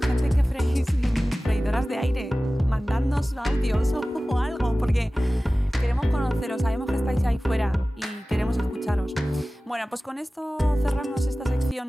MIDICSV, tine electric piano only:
0, 0, Header, 1, 2, 480
1, 0, Start_track
1, 0, Tempo, 571429
1, 1221, Time_signature, 4, 2, 24, 8
1, 9837, End_track
2, 0, Start_track
2, 0, Title_t, "Tine electric piano"
2, 0, Program_c, 0, 4
2, 19, Note_on_c, 0, 59, 78
2, 20, Note_on_c, 0, 62, 76
2, 23, Note_on_c, 0, 66, 75
2, 24, Note_on_c, 0, 69, 89
2, 243, Note_off_c, 0, 59, 0
2, 243, Note_off_c, 0, 62, 0
2, 245, Note_off_c, 0, 66, 0
2, 245, Note_off_c, 0, 69, 0
2, 498, Note_on_c, 0, 59, 77
2, 499, Note_on_c, 0, 62, 71
2, 502, Note_on_c, 0, 66, 73
2, 503, Note_on_c, 0, 69, 88
2, 662, Note_off_c, 0, 59, 0
2, 663, Note_off_c, 0, 62, 0
2, 664, Note_off_c, 0, 66, 0
2, 664, Note_off_c, 0, 69, 0
2, 1219, Note_on_c, 0, 60, 98
2, 1220, Note_on_c, 0, 62, 85
2, 1222, Note_on_c, 0, 67, 85
2, 1223, Note_on_c, 0, 71, 103
2, 1560, Note_off_c, 0, 60, 0
2, 1561, Note_off_c, 0, 62, 0
2, 1562, Note_off_c, 0, 67, 0
2, 1563, Note_off_c, 0, 71, 0
2, 1591, Note_on_c, 0, 60, 73
2, 1593, Note_on_c, 0, 62, 67
2, 1594, Note_on_c, 0, 67, 68
2, 1597, Note_on_c, 0, 71, 80
2, 1914, Note_off_c, 0, 60, 0
2, 1915, Note_off_c, 0, 62, 0
2, 1916, Note_off_c, 0, 67, 0
2, 1917, Note_off_c, 0, 71, 0
2, 1940, Note_on_c, 0, 60, 78
2, 1941, Note_on_c, 0, 62, 69
2, 1943, Note_on_c, 0, 67, 71
2, 1944, Note_on_c, 0, 71, 84
2, 2164, Note_off_c, 0, 60, 0
2, 2164, Note_off_c, 0, 62, 0
2, 2165, Note_off_c, 0, 67, 0
2, 2165, Note_off_c, 0, 71, 0
2, 2421, Note_on_c, 0, 60, 74
2, 2422, Note_on_c, 0, 62, 68
2, 2424, Note_on_c, 0, 67, 70
2, 2426, Note_on_c, 0, 71, 81
2, 2583, Note_off_c, 0, 60, 0
2, 2584, Note_off_c, 0, 62, 0
2, 2585, Note_off_c, 0, 67, 0
2, 2586, Note_off_c, 0, 71, 0
2, 2900, Note_on_c, 0, 59, 87
2, 2902, Note_on_c, 0, 62, 84
2, 2904, Note_on_c, 0, 66, 82
2, 2905, Note_on_c, 0, 69, 101
2, 3124, Note_off_c, 0, 59, 0
2, 3124, Note_off_c, 0, 62, 0
2, 3125, Note_off_c, 0, 66, 0
2, 3126, Note_off_c, 0, 69, 0
2, 3142, Note_on_c, 0, 59, 95
2, 3142, Note_on_c, 0, 62, 85
2, 3145, Note_on_c, 0, 66, 82
2, 3147, Note_on_c, 0, 69, 104
2, 3482, Note_off_c, 0, 59, 0
2, 3482, Note_off_c, 0, 62, 0
2, 3483, Note_off_c, 0, 66, 0
2, 3484, Note_off_c, 0, 69, 0
2, 3512, Note_on_c, 0, 59, 75
2, 3514, Note_on_c, 0, 62, 69
2, 3515, Note_on_c, 0, 66, 72
2, 3517, Note_on_c, 0, 69, 78
2, 3835, Note_off_c, 0, 59, 0
2, 3836, Note_off_c, 0, 62, 0
2, 3836, Note_off_c, 0, 66, 0
2, 3837, Note_off_c, 0, 69, 0
2, 3860, Note_on_c, 0, 59, 81
2, 3861, Note_on_c, 0, 62, 75
2, 3863, Note_on_c, 0, 66, 70
2, 3864, Note_on_c, 0, 69, 84
2, 4083, Note_off_c, 0, 59, 0
2, 4084, Note_off_c, 0, 62, 0
2, 4085, Note_off_c, 0, 66, 0
2, 4085, Note_off_c, 0, 69, 0
2, 4341, Note_on_c, 0, 59, 75
2, 4343, Note_on_c, 0, 62, 71
2, 4345, Note_on_c, 0, 66, 72
2, 4345, Note_on_c, 0, 69, 83
2, 4503, Note_off_c, 0, 59, 0
2, 4504, Note_off_c, 0, 62, 0
2, 4505, Note_off_c, 0, 66, 0
2, 4506, Note_off_c, 0, 69, 0
2, 5060, Note_on_c, 0, 60, 91
2, 5063, Note_on_c, 0, 62, 88
2, 5064, Note_on_c, 0, 67, 88
2, 5066, Note_on_c, 0, 71, 102
2, 5401, Note_off_c, 0, 60, 0
2, 5402, Note_off_c, 0, 62, 0
2, 5403, Note_off_c, 0, 67, 0
2, 5404, Note_off_c, 0, 71, 0
2, 5433, Note_on_c, 0, 60, 73
2, 5435, Note_on_c, 0, 62, 69
2, 5436, Note_on_c, 0, 67, 67
2, 5438, Note_on_c, 0, 71, 86
2, 5755, Note_off_c, 0, 60, 0
2, 5756, Note_off_c, 0, 62, 0
2, 5757, Note_off_c, 0, 67, 0
2, 5758, Note_off_c, 0, 71, 0
2, 5779, Note_on_c, 0, 60, 78
2, 5782, Note_on_c, 0, 62, 71
2, 5784, Note_on_c, 0, 67, 71
2, 5785, Note_on_c, 0, 71, 82
2, 6003, Note_off_c, 0, 60, 0
2, 6004, Note_off_c, 0, 62, 0
2, 6005, Note_off_c, 0, 67, 0
2, 6006, Note_off_c, 0, 71, 0
2, 6259, Note_on_c, 0, 60, 78
2, 6261, Note_on_c, 0, 62, 69
2, 6263, Note_on_c, 0, 67, 70
2, 6264, Note_on_c, 0, 71, 85
2, 6422, Note_off_c, 0, 60, 0
2, 6423, Note_off_c, 0, 62, 0
2, 6424, Note_off_c, 0, 67, 0
2, 6425, Note_off_c, 0, 71, 0
2, 6979, Note_on_c, 0, 59, 90
2, 6981, Note_on_c, 0, 62, 84
2, 6982, Note_on_c, 0, 66, 86
2, 6984, Note_on_c, 0, 69, 105
2, 7321, Note_off_c, 0, 59, 0
2, 7321, Note_off_c, 0, 62, 0
2, 7322, Note_off_c, 0, 66, 0
2, 7323, Note_off_c, 0, 69, 0
2, 7353, Note_on_c, 0, 59, 75
2, 7354, Note_on_c, 0, 62, 69
2, 7356, Note_on_c, 0, 66, 67
2, 7357, Note_on_c, 0, 69, 81
2, 7675, Note_off_c, 0, 59, 0
2, 7675, Note_off_c, 0, 62, 0
2, 7677, Note_off_c, 0, 66, 0
2, 7677, Note_off_c, 0, 69, 0
2, 7699, Note_on_c, 0, 59, 78
2, 7700, Note_on_c, 0, 62, 70
2, 7701, Note_on_c, 0, 66, 69
2, 7704, Note_on_c, 0, 69, 86
2, 7923, Note_off_c, 0, 59, 0
2, 7923, Note_off_c, 0, 62, 0
2, 7924, Note_off_c, 0, 66, 0
2, 7925, Note_off_c, 0, 69, 0
2, 8899, Note_on_c, 0, 60, 93
2, 8901, Note_on_c, 0, 62, 87
2, 8903, Note_on_c, 0, 67, 89
2, 8904, Note_on_c, 0, 71, 101
2, 9240, Note_off_c, 0, 60, 0
2, 9242, Note_off_c, 0, 62, 0
2, 9242, Note_off_c, 0, 67, 0
2, 9243, Note_off_c, 0, 71, 0
2, 9272, Note_on_c, 0, 60, 77
2, 9274, Note_on_c, 0, 62, 66
2, 9276, Note_on_c, 0, 67, 68
2, 9277, Note_on_c, 0, 71, 84
2, 9595, Note_off_c, 0, 60, 0
2, 9595, Note_off_c, 0, 62, 0
2, 9596, Note_off_c, 0, 67, 0
2, 9597, Note_off_c, 0, 71, 0
2, 9621, Note_on_c, 0, 60, 76
2, 9622, Note_on_c, 0, 62, 69
2, 9624, Note_on_c, 0, 67, 69
2, 9625, Note_on_c, 0, 71, 85
2, 9837, Note_off_c, 0, 60, 0
2, 9837, Note_off_c, 0, 62, 0
2, 9837, Note_off_c, 0, 67, 0
2, 9837, Note_off_c, 0, 71, 0
2, 9837, End_track
0, 0, End_of_file